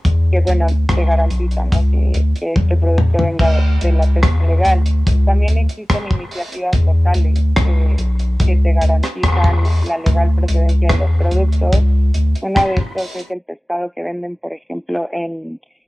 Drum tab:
CC |----------------|x---------------|----------------|----------------|
HH |x-xxx-xxx-xx----|--xxx-xxx-xxx-ox|x-xxx-xxx-xxx-ox|x-xxx-xxx-xxx-ox|
SD |----r-----------|----r-------r---|----r------rr---|----r-------r---|
T1 |------------o---|----------------|----------------|----------------|
T2 |--------------o-|----------------|----------------|----------------|
FT |---------------o|----------------|----------------|----------------|
BD |o---o---o---o---|o---o---o---oo--|o---o---o---oo--|o---o---o---oo--|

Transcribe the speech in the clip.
que bueno, te garantiza ¿no? que, que este producto venga de, la pesca legal. También existen iniciativas locales que, que te garantizan la legal procedencia de los productos. Uno de estos es el pescado que venden, por ejemplo, en